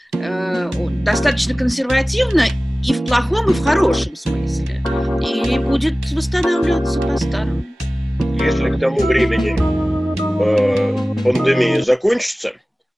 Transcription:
0.13 1.79 F3 soft
0.13 1.79 A#3 soft
0.13 1.79 C#4 soft
0.13 ride soft
0.53 snare soft
0.72 1.71 C2 medium
0.72 hi-hat pedal soft
0.72 ride soft
1.12 1.29 A#3 soft
1.12 1.29 C#4 soft
1.12 1.30 F4 soft
1.12 1.29 G4 medium
1.12 ride soft
1.31 ride soft
1.90 2.89 C2 medium
1.90 hi-hat pedal soft
1.90 ride soft
2.30 ride soft
2.49 ride soft
2.89 3.06 E3 soft
2.89 3.06 A#3 medium
2.89 3.07 C#4 medium
3.07 4.07 C2 medium
3.07 hi-hat pedal soft
3.07 ride soft
3.48 3.65 E3 medium
3.48 3.66 A#3 medium
3.48 3.66 C#4 medium
3.48 snare soft
3.48 ride soft
3.67 4.03 A#3 soft
3.67 4.03 C#4 soft
3.67 4.03 E4 soft
3.67 4.03 G4 medium
3.67 ride soft
4.25 5.25 C2 medium
4.25 4.62 E3 soft
4.25 4.63 A#3 soft
4.25 4.63 C#4 soft
4.25 hi-hat pedal soft
4.25 ride soft
4.66 ride soft
4.85 5.76 A#3 soft
4.85 5.76 C#4 soft
4.85 5.77 F4 soft
4.85 5.77 G4 soft
4.85 ride soft
5.43 6.43 C2 medium
5.43 hi-hat pedal medium
5.43 ride medium
6.02 ride soft
6.43 7.18 A#3 medium
6.43 7.18 C#4 medium
6.43 7.18 F4 medium
6.43 7.18 G4 medium
6.43 ride soft
6.62 7.61 C2 medium
6.62 hi-hat pedal soft
7.02 ride soft
7.21 7.57 E3 soft
7.21 7.58 A#3 soft
7.21 7.58 C#4 soft
7.21 ride soft
7.80 8.79 C2 medium
7.80 hi-hat pedal medium
7.80 ride medium
8.20 8.94 E3 medium
8.20 8.95 A#3 medium
8.20 8.95 C#4 medium
8.20 ride soft
8.39 8.76 A#3 soft
8.39 8.76 C#4 soft
8.39 8.76 E4 soft
8.39 8.76 G4 medium
8.39 ride soft
8.98 9.97 C2 medium
8.98 9.55 E4 medium
8.98 snare soft
8.98 hi-hat pedal medium
9.18 snare soft
9.38 snare medium
9.57 10.15 F2 medium
9.57 10.48 F3 soft
9.57 10.48 A#3 soft
9.57 10.49 D#4 soft
9.57 10.14 D#4 medium
9.57 10.49 G#4 soft
9.57 kick medium
9.57 ride medium
10.15 10.73 G2 medium
10.15 hi-hat pedal soft
10.15 ride medium
10.19 10.55 D#4 medium
10.57 11.12 C4 medium
10.57 ride soft
10.75 11.32 G#2 medium
10.75 ride soft
10.96 snare soft
11.17 snare soft
11.34 11.84 C3 medium
11.34 11.71 F3 soft
11.34 11.71 A#3 soft
11.34 11.71 D#4 soft
11.34 11.71 G#4 soft
11.34 hi-hat pedal soft
11.34 ride medium
11.39 11.84 D#4 medium
11.75 ride soft

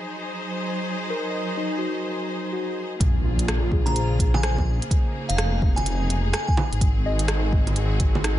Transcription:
0.00 2.97 F#3 medium
0.00 2.97 D#4 medium
0.00 2.97 G#4 medium
0.00 2.97 C5 medium
0.00 3.02 C5 medium
1.10 1.63 A#4 medium
1.30 1.77 D#5 soft
1.57 2.11 D#4 medium
1.78 2.25 F#4 soft
2.52 3.06 F#4 medium
3.00 4.80 A#1 loud
3.00 6.78 C#3 medium
3.00 6.78 A#3 medium
3.00 4.89 F4 medium
3.00 8.39 G#4 medium
3.00 kick loud
3.00 closed hi-hat medium
3.00 impact medium
3.24 3.77 F4 medium
3.39 closed hi-hat medium
3.48 cross-stick loud
3.48 closed hi-hat medium
3.72 4.25 G#4 medium
3.72 kick loud
3.86 4.11 A#5 medium
3.86 closed hi-hat soft
3.86 low bongo soft
3.92 4.39 C5 medium
3.96 closed hi-hat medium
4.19 kick loud
4.19 closed hi-hat medium
4.34 4.59 G#5 medium
4.34 low bongo medium
4.43 4.97 C5 medium
4.43 cross-stick loud
4.43 closed hi-hat medium
4.58 kick medium
4.58 low bongo soft
4.82 closed hi-hat soft
4.91 6.79 D#4 medium
4.91 kick loud
4.91 closed hi-hat medium
5.29 6.33 F1 medium
5.29 5.35 F5 medium
5.29 closed hi-hat medium
5.37 5.47 F5 medium
5.37 cross-stick loud
5.37 closed hi-hat medium
5.62 kick loud
5.76 6.01 G#5 medium
5.76 closed hi-hat soft
5.76 low bongo soft
5.86 closed hi-hat medium
6.10 closed hi-hat medium
6.33 6.43 G#5 medium
6.33 cross-stick loud
6.33 closed hi-hat medium
6.47 6.54 G#5 medium
6.47 kick loud
6.57 low bongo medium
6.72 6.81 G#1 loud
6.72 closed hi-hat soft
6.81 8.39 G#1 loud
6.81 8.39 D#3 medium
6.81 8.39 C4 medium
6.81 8.39 F#4 medium
6.81 kick loud
6.81 closed hi-hat medium
7.06 7.59 D#5 medium
7.19 closed hi-hat medium
7.28 cross-stick loud
7.28 closed hi-hat medium
7.53 kick loud
7.67 closed hi-hat soft
7.67 low bongo soft
7.76 8.30 G#4 medium
7.76 closed hi-hat medium
8.00 kick loud
8.00 closed hi-hat medium
8.15 low bongo medium
8.24 8.39 D#4 medium
8.24 cross-stick loud
8.24 closed hi-hat medium

